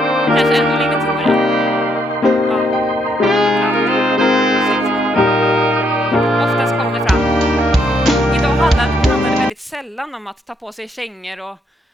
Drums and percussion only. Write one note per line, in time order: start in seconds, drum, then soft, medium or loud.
7.09 kick loud
7.09 ride medium
7.41 ride soft
7.74 kick medium
7.74 ride medium
8.06 snare loud
8.06 clap medium
8.06 ride medium
8.39 ride soft
8.71 kick medium
8.71 ride medium
9.04 kick loud
9.04 ride medium
9.36 ride soft